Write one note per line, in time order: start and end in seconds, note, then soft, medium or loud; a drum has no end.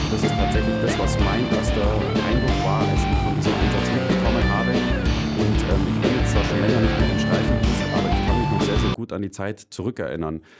0.00 0.52 D2 medium
0.00 0.54 A2 loud
0.00 0.57 D3 loud
0.06 0.19 D1 medium
0.06 0.21 D2 medium
0.06 0.21 A2 medium
0.22 0.35 D1 medium
0.22 0.37 D2 medium
0.22 0.37 A2 medium
0.22 0.55 F5 medium
0.22 snare loud
0.22 open hi-hat medium
0.38 0.51 D1 medium
0.38 0.53 D2 medium
0.38 0.54 A2 loud
0.38 0.54 D3 loud
0.38 kick medium
0.55 0.67 D1 loud
0.55 0.69 D2 medium
0.55 0.69 A2 medium
0.55 1.20 D3 medium
0.55 0.86 C5 medium
0.55 kick loud
0.55 open hi-hat medium
0.70 0.84 A1 medium
0.70 0.85 D2 medium
0.70 0.85 A2 medium
0.86 0.99 D1 medium
0.86 1.02 D2 loud
0.86 1.02 A2 medium
0.86 1.02 D3 loud
0.86 1.04 F5 loud
0.86 snare loud
0.86 open hi-hat medium
1.03 1.16 D1 medium
1.03 1.17 D2 medium
1.03 1.17 A2 medium
1.03 1.21 C5 medium
1.03 kick medium
1.18 1.32 D1 medium
1.18 1.33 D2 medium
1.18 1.34 A2 medium
1.18 1.34 D3 loud
1.18 1.83 D5 loud
1.18 kick loud
1.18 open hi-hat medium
1.35 1.48 A1 medium
1.35 1.49 D2 medium
1.35 1.50 A2 medium
1.50 1.64 D1 loud
1.50 1.65 D2 medium
1.50 1.66 A2 medium
1.50 snare loud
1.50 open hi-hat medium
1.67 1.80 D1 medium
1.67 1.83 D2 medium
1.67 1.83 A2 medium
1.67 1.83 D3 loud
1.67 kick medium
1.83 1.96 D1 loud
1.83 1.98 D2 medium
1.83 1.99 A2 medium
1.83 2.48 D3 medium
1.83 kick loud
1.83 open hi-hat medium
2.00 2.12 D1 medium
2.00 2.14 D2 medium
2.00 2.14 A2 medium
2.00 2.18 A4 loud
2.15 2.29 D1 loud
2.15 2.31 D2 loud
2.15 2.31 A2 loud
2.15 2.31 D3 loud
2.15 2.33 C5 loud
2.15 snare loud
2.15 open hi-hat medium
2.32 2.48 F#1 medium
2.32 2.46 D2 medium
2.32 2.47 A2 medium
2.32 2.48 D5 medium
2.32 kick medium
2.47 2.61 G1 medium
2.47 2.62 G2 medium
2.47 2.63 D3 loud
2.47 2.63 G3 loud
2.47 2.65 F5 medium
2.47 kick loud
2.47 crash loud
2.64 2.77 G1 medium
2.64 2.78 G2 medium
2.64 2.79 D3 medium
2.64 3.28 G5 loud
2.79 2.92 G1 loud
2.79 2.94 G2 medium
2.79 2.95 D3 medium
2.79 snare loud
2.79 open hi-hat medium
2.96 3.09 G1 medium
2.96 3.10 G2 loud
2.96 3.11 D3 loud
2.96 3.12 G3 medium
2.96 kick medium
3.11 3.25 G1 loud
3.11 3.26 G2 medium
3.11 3.27 D3 medium
3.11 kick loud
3.11 open hi-hat medium
3.16 3.61 G3 medium
3.28 3.41 D1 medium
3.28 3.42 G2 medium
3.28 3.43 D3 medium
3.44 3.57 G1 medium
3.44 3.59 G2 medium
3.44 3.60 D3 medium
3.44 3.60 G3 loud
3.44 3.61 A4 medium
3.44 3.61 D5 loud
3.44 snare loud
3.44 open hi-hat medium
3.60 3.73 B1 loud
3.60 3.74 B2 medium
3.60 3.75 F#3 loud
3.60 3.75 B3 loud
3.60 3.77 A4 loud
3.60 3.78 D5 medium
3.60 kick loud
3.76 3.89 B1 loud
3.76 3.91 B2 medium
3.76 3.92 F#3 loud
3.76 3.92 B3 medium
3.76 open hi-hat medium
3.81 3.95 A4 medium
3.81 3.96 D5 loud
3.92 4.05 F#2 medium
3.92 4.07 B2 medium
3.92 4.07 F#3 medium
3.92 4.08 G4 medium
3.96 4.09 C5 medium
4.08 4.21 B1 loud
4.08 4.23 B2 medium
4.08 4.23 F#3 medium
4.08 4.24 G4 medium
4.08 4.25 C5 medium
4.08 snare loud
4.08 open hi-hat medium
4.24 4.38 B1 medium
4.24 4.39 B2 loud
4.24 4.39 F#3 medium
4.24 4.41 B3 loud
4.24 4.41 G4 medium
4.24 4.41 C5 medium
4.24 kick loud
4.40 4.54 B1 loud
4.40 4.55 B2 medium
4.40 4.56 F#3 medium
4.40 5.04 D5 medium
4.40 kick loud
4.40 open hi-hat medium
4.57 4.70 B1 medium
4.57 4.71 B2 medium
4.57 4.71 F#3 medium
4.72 4.87 B1 medium
4.72 4.87 B2 medium
4.72 4.88 F#3 loud
4.72 4.89 B3 loud
4.72 snare loud
4.72 open hi-hat medium
4.88 5.02 F#2 loud
4.88 5.04 B2 medium
4.88 5.04 F#3 medium
4.88 kick medium
5.04 5.18 D1 medium
5.04 5.20 D2 medium
5.04 5.20 A2 loud
5.04 5.21 D3 loud
5.04 kick loud
5.04 crash loud
5.10 5.74 D3 loud
5.22 5.35 D1 medium
5.22 5.36 D2 medium
5.22 5.37 A2 medium
5.37 5.52 D1 loud
5.37 5.52 D2 medium
5.37 5.52 A2 medium
5.37 snare loud
5.37 open hi-hat medium
5.53 5.67 D1 medium
5.53 5.69 D2 medium
5.53 5.69 A2 medium
5.53 5.69 D3 loud
5.53 kick medium
5.70 5.83 D1 medium
5.70 5.85 D2 medium
5.70 5.85 A2 medium
5.70 kick loud
5.70 open hi-hat medium
5.74 6.36 D3 medium
5.87 5.99 A1 medium
5.87 6.02 D2 medium
5.87 6.02 A2 medium
6.03 6.16 D1 medium
6.03 6.18 D2 medium
6.03 6.18 A2 medium
6.03 6.18 D3 loud
6.03 6.19 A4 loud
6.03 6.19 D5 loud
6.03 snare loud
6.03 open hi-hat medium
6.19 6.32 D1 medium
6.19 6.33 D2 medium
6.19 6.34 A2 medium
6.19 6.34 A4 medium
6.19 6.34 D5 medium
6.19 kick medium
6.35 6.47 D1 medium
6.35 6.50 D2 medium
6.35 6.50 A2 loud
6.35 6.50 D3 loud
6.35 6.49 A4 medium
6.35 6.51 D5 loud
6.35 kick loud
6.35 open hi-hat medium
6.50 6.64 A1 medium
6.50 6.66 D2 medium
6.50 6.66 A2 medium
6.50 6.66 A4 medium
6.50 6.67 C5 medium
6.67 6.80 D1 loud
6.67 6.82 D2 medium
6.67 6.82 A2 medium
6.67 6.81 A4 medium
6.67 6.82 C5 medium
6.67 snare loud
6.67 open hi-hat medium
6.83 6.96 D1 medium
6.83 6.98 D2 medium
6.83 6.99 A2 medium
6.83 6.99 D3 loud
6.83 6.98 A4 medium
6.83 6.99 C5 medium
6.83 kick medium
6.99 7.12 D1 loud
6.99 7.14 D2 medium
6.99 7.14 A2 medium
6.99 7.63 D3 medium
6.99 7.62 D5 loud
6.99 kick loud
6.99 open hi-hat medium
7.15 7.28 D1 medium
7.15 7.30 D2 medium
7.15 7.31 A2 medium
7.32 7.44 D1 medium
7.32 7.47 D2 medium
7.32 7.47 A2 medium
7.32 7.47 D3 loud
7.32 snare loud
7.32 open hi-hat medium
7.48 7.60 F#1 medium
7.48 7.62 D2 medium
7.48 7.63 A2 medium
7.48 kick medium
7.63 7.76 G1 medium
7.63 7.79 G2 medium
7.63 7.79 D3 medium
7.63 7.80 G3 loud
7.63 kick loud
7.63 crash loud
7.80 7.92 G1 medium
7.80 7.94 G2 medium
7.80 7.95 D3 medium
7.80 7.96 D5 loud
7.95 8.09 G1 loud
7.95 8.10 G2 medium
7.95 8.10 D3 medium
7.95 8.12 F5 medium
7.95 snare loud
7.95 open hi-hat medium
8.11 8.24 G1 medium
8.11 8.27 G2 loud
8.11 8.27 D3 loud
8.11 8.27 G3 loud
8.11 8.27 G5 medium
8.11 kick loud
8.27 8.40 G1 loud
8.27 8.42 G2 medium
8.27 8.43 D3 medium
8.27 8.77 G3 medium
8.27 8.59 A5 loud
8.27 kick loud
8.27 open hi-hat medium
8.44 8.56 D1 medium
8.44 8.58 G2 medium
8.44 8.58 D3 medium
8.59 8.72 G1 medium
8.59 8.75 G2 medium
8.59 8.75 D3 loud
8.59 8.75 G3 loud
8.59 8.91 D6 loud
8.59 snare loud
8.59 open hi-hat medium
8.75 8.88 B1 medium
8.75 8.91 B2 medium
8.75 8.91 F#3 loud
8.75 8.91 B3 loud
8.75 kick loud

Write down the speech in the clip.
Das ist tatsächlich das, was mein erster Eindruck war, als ich von diesem Einsatz mitbekommen habe. Und ähm, ich bin jetzt zwar schon länger nicht mehr im Streifendienst, aber ich kann mich noch sehr, sehr gut an die Zeit zurückerinnern.